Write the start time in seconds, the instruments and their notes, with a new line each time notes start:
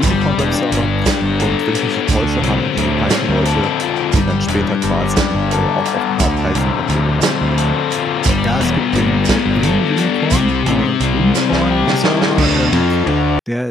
0.02 fingered electric bass G1, distorted electric guitar G3, kick, closed hi-hat, maracas
0.21 maracas
0.37 fingered electric bass E1, distorted electric guitar D4, closed hi-hat
0.72 fingered electric bass G1, distorted electric guitar G3, closed hi-hat, maracas
1.06 distorted electric guitar D4, kick, snare, closed hi-hat, maracas
1.22 fingered electric bass G1
1.39 distorted electric guitar A4, closed hi-hat
1.74 distorted electric guitar B3, closed hi-hat, maracas
2.08 fingered electric bass D2, distorted electric guitar D3, kick, closed hi-hat, maracas
2.42 fingered electric bass C2, distorted electric guitar C4, closed hi-hat
2.77 fingered electric bass D2, distorted electric guitar D3, closed hi-hat
3.10 distorted electric guitar C4, snare, closed hi-hat, maracas
3.28 fingered electric bass D2
3.45 distorted electric guitar A4, closed hi-hat, maracas
3.63 maracas
3.80 distorted electric guitar F4, closed hi-hat
3.96 maracas
4.12 fingered electric bass G1, distorted electric guitar G3, kick, closed hi-hat, maracas
4.30 maracas
4.47 fingered electric bass E1, distorted electric guitar D4, closed hi-hat
4.82 fingered electric bass G1, distorted electric guitar G3, closed hi-hat, maracas
5.17 distorted electric guitar D4, kick, snare, closed hi-hat, maracas
5.34 fingered electric bass G1
5.51 distorted electric guitar A4, closed hi-hat
5.85 distorted electric guitar B3, closed hi-hat, maracas
6.19 fingered electric bass D2, distorted electric guitar D3, kick, closed hi-hat, maracas
6.37 maracas
6.55 fingered electric bass C2, distorted electric guitar C4, closed hi-hat
6.88 fingered electric bass D2, distorted electric guitar D3, closed hi-hat, maracas
7.21 distorted electric guitar C4, snare, closed hi-hat, maracas
7.41 fingered electric bass D2
7.58 distorted electric guitar A4, closed hi-hat
7.90 distorted electric guitar F4, closed hi-hat, maracas
8.23 fingered electric bass G1, distorted electric guitar G3, kick, closed hi-hat, maracas
8.60 fingered electric bass E1, distorted electric guitar B3, closed hi-hat
8.93 fingered electric bass G1, distorted electric guitar G3, closed hi-hat, maracas
9.25 distorted electric guitar B3, kick, maracas
9.29 snare, closed hi-hat
9.45 fingered electric bass G1
9.63 distorted electric guitar A4, closed hi-hat
9.96 distorted electric guitar D4, closed hi-hat, maracas
10.30 fingered electric bass C2, distorted electric guitar C3, kick, closed hi-hat, maracas
10.48 maracas
10.66 fingered electric bass A1, distorted electric guitar C4, closed hi-hat
11.00 fingered electric bass C2, distorted electric guitar G3, closed hi-hat, maracas
11.35 distorted electric guitar C4, snare, maracas
11.52 fingered electric bass C2, snare
11.70 distorted electric guitar G4
11.88 snare
12.04 distorted electric guitar E4, snare
12.22 snare
12.38 fingered electric bass D2, distorted electric guitar D3 A3 D4, kick, crash
12.72 fingered electric bass F2, distorted electric guitar F3 C4 F4, ride
13.06 fingered electric bass D2, distorted electric guitar D3 A3 D4, ride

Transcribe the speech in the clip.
Unicorn Webserver. Und wenn ich mich nicht täusche, haben die Python-Leute den dann später quasi äh, auch auf Python portiert, oder? Ja, es gibt den äh, Green Unicorn oder Gunicorn äh, Server. Ähm, der